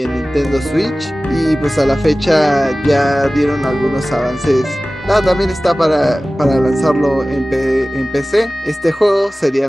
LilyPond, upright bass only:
\new Staff \with { instrumentName = "Upright bass" } { \clef bass \time 4/4 \key c \minor \tempo 4 = 150 c,8 c,4 g,4. b,,4 | aes,,8 aes,,4 ees,4. aes,4 | aes,,8 aes,,4 aes,,4. aes,4 | g,,8 g,,4 d,4. g,4 |
c,1~ | c,1 | }